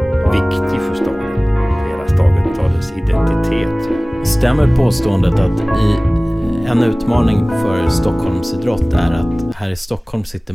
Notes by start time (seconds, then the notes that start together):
Already playing: F1 G#3 C4 D#4 G#4 A#4 C5 G5 A#5 C6
0.12 A#4, kick, closed hi-hat
0.23 F#1 G#3 C#4 F4 G#4 F5 G#5 A#5, kick, closed hi-hat
0.29 F#4 A#4
0.61 D#3 G#3 C4 D#4, closed hi-hat
0.98 snare, closed hi-hat
1.18 C#3 G#3 A#3 C#4, closed hi-hat
1.23 muted fingered electric bass stroke, snare
1.35 G#1, closed hi-hat
1.55 F3 A#3 C#4 F4
1.59 snare
1.71 kick, closed hi-hat
2.07 F#1, kick, closed hi-hat
2.26 kick
2.44 muted fingered electric bass stroke, snare, closed hi-hat
2.62 F1, kick
2.80 closed hi-hat
3.03 G#1
3.13 A3 C#4 E4 C#5 G#5 B5, closed hi-hat
3.17 A1 G#4 A#4
3.27 B4
3.52 closed hi-hat
3.87 snare, closed hi-hat
4.12 muted fingered electric bass stroke, snare
4.25 G#1, closed hi-hat
4.60 B1, kick, snare
4.98 muted fingered electric bass stroke, snare
5.19 A1
5.32 A1 C#4 A4, snare
5.58 snare
5.68 G#1 E4 C#5, snare
5.93 snare
6.05 A1, kick, closed hi-hat
6.41 G#3 B3 C#4, closed hi-hat
6.65 muted fingered electric bass stroke
6.76 C#4 A4, snare, closed hi-hat
7.02 snare
7.08 A4
7.13 A1 B3 G#4, kick, closed hi-hat
7.37 A2
7.49 E4 B4, closed hi-hat
7.80 G#4
7.86 A1 C#4 A4, kick, closed hi-hat
8.23 snare, closed hi-hat
8.59 closed hi-hat
8.81 kick
8.93 A1 A3 B3 C#4 G#4, kick, closed hi-hat
9.31 closed hi-hat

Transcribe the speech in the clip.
viktig för staden. För hela stadens identitet. Stämmer påståendet att i, eh, en utmaning för Stockholmsidrott är att här i Stockholm sitter